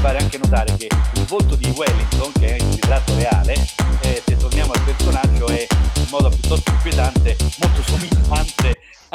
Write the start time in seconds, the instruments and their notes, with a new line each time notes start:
Already playing: analog synth bass G1
0.08 closed hi-hat, shaker
0.20 analog synth bass G1, open hi-hat, shaker
0.32 closed hi-hat, shaker
0.44 analog synth bass G2, kick, closed hi-hat, shaker
0.56 closed hi-hat, shaker
0.68 analog synth bass G1, open hi-hat, shaker
0.80 closed hi-hat, shaker
0.91 analog synth bass D2, kick, clap, closed hi-hat, shaker
1.04 closed hi-hat, shaker
1.16 analog synth bass G1, open hi-hat, shaker
1.28 closed hi-hat, shaker
1.40 analog synth bass C2, kick, closed hi-hat, ride, shaker
1.52 closed hi-hat, shaker
1.64 analog synth bass C2, open hi-hat, ride, shaker
1.76 closed hi-hat, shaker
1.87 analog synth bass C2, kick, clap, closed hi-hat, shaker
2.00 closed hi-hat, shaker
2.12 analog synth bass C2, open hi-hat, ride, shaker
2.24 closed hi-hat, shaker
2.36 analog synth bass C2, kick, closed hi-hat, ride, shaker
2.48 closed hi-hat, shaker
2.60 analog synth bass G1, open hi-hat, ride, shaker
2.72 closed hi-hat, shaker
2.83 analog synth bass C2, kick, clap, closed hi-hat, ride, shaker
2.96 closed hi-hat, shaker
3.08 analog synth bass C2, open hi-hat, ride, shaker
3.20 closed hi-hat, shaker
3.32 analog synth bass C2, kick, closed hi-hat, ride, shaker
3.44 closed hi-hat, shaker
3.56 analog synth bass C2, open hi-hat, ride, shaker
3.68 closed hi-hat, shaker
3.79 analog synth bass C2, kick, clap, closed hi-hat, shaker
3.92 closed hi-hat, shaker
4.04 analog synth bass C2, open hi-hat, ride, shaker
4.16 closed hi-hat, shaker
4.28 analog synth bass C2, kick, closed hi-hat, ride, shaker
4.40 closed hi-hat, shaker
4.52 analog synth bass G1, open hi-hat, ride, shaker
4.64 closed hi-hat, shaker
4.75 analog synth bass C2, kick, clap, closed hi-hat, shaker
4.88 closed hi-hat, shaker
5.00 analog synth bass C2, open hi-hat, ride, shaker
5.12 closed hi-hat, shaker
5.24 analog synth bass D2, kick, closed hi-hat, ride, shaker
5.36 closed hi-hat, shaker
5.48 analog synth bass D2, open hi-hat, ride, shaker
5.60 closed hi-hat, shaker
5.71 analog synth bass D2, kick, clap, closed hi-hat, ride, shaker
5.84 closed hi-hat, shaker
5.96 analog synth bass D2, open hi-hat, ride, shaker
6.08 closed hi-hat, shaker
6.20 analog synth bass D2, kick, closed hi-hat, ride, shaker
6.32 closed hi-hat, shaker
6.44 analog synth bass D1, open hi-hat, ride, shaker
6.56 closed hi-hat, shaker
6.67 analog synth bass D2, kick, clap, closed hi-hat, ride, shaker
6.80 closed hi-hat, shaker
6.92 analog synth bass D2, open hi-hat, ride, shaker
7.04 closed hi-hat, shaker
7.16 analog synth bass D2, kick, closed hi-hat, ride, shaker
7.28 closed hi-hat, shaker
7.40 analog synth bass D2, open hi-hat, ride, shaker
7.52 closed hi-hat, shaker
7.63 analog synth bass D2, kick, clap, closed hi-hat, shaker
7.76 closed hi-hat, shaker
7.88 analog synth bass D2, open hi-hat, ride, shaker
8.00 closed hi-hat, shaker
8.12 analog synth bass D2, kick, closed hi-hat, ride, shaker
8.24 closed hi-hat, shaker
8.36 analog synth bass D1, open hi-hat, ride, shaker
8.48 closed hi-hat, shaker
8.59 analog synth bass D2, kick, clap, closed hi-hat, ride, shaker